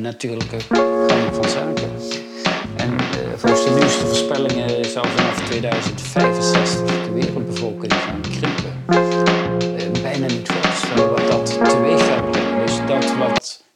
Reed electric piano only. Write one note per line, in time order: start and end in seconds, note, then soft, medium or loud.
0.71 3.42 A#3 medium
0.71 3.43 F4 medium
0.76 3.44 G#4 medium
0.76 3.46 C#5 medium
3.44 5.83 A#3 medium
3.44 5.84 F4 medium
3.49 5.85 G#4 medium
3.49 5.86 C#5 medium
6.16 8.87 F3 medium
6.16 8.89 F4 medium
6.21 8.90 G#4 medium
6.21 8.91 C5 loud
8.89 10.42 F3 medium
8.89 10.44 F4 medium
8.94 10.45 G#4 medium
8.94 10.46 C5 loud
10.95 11.60 A#3 medium
10.95 11.61 F4 medium
10.95 11.62 G#4 medium
10.99 11.63 C#5 medium
11.61 13.38 A#3 medium
11.61 13.38 F4 medium
11.66 13.38 G#4 medium
11.66 13.38 C#5 loud